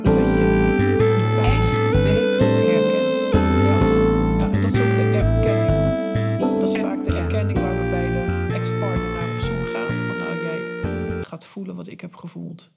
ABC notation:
X:1
M:4/4
L:1/16
Q:"Swing 16ths" 1/4=64
K:Aphr
V:1 name="Alto saxophone"
G4 A4 =B2 c4 A2- | A2 z2 G2 E8 z2 | G4 A4 B6 G2 |]
V:2 name="FM electric piano"
[G,=B,CDA]8- [G,B,CDA]2 [G,A,CDA]4 [G,B,CDA]2 | [G,=B,CDA]8- [G,B,CDA]3 [G,B,CDA]4- [G,B,CDA] | [F,B,DF]8- [F,B,DF]2 [F,B,DB]4 [F,A,B,DA]2 |]
V:3 name="Slap bass" clef=bass
A,,,3 G,, A,,2 A,,, A,, G,,, z A,, z3 E,, G,, | A,,,3 G,, A,,2 A,,, A,, G,,, z A,, z3 E,, G,, | B,,,3 F,, B,,2 B,,, B,, F,,, z B,, z3 F,, F,, |]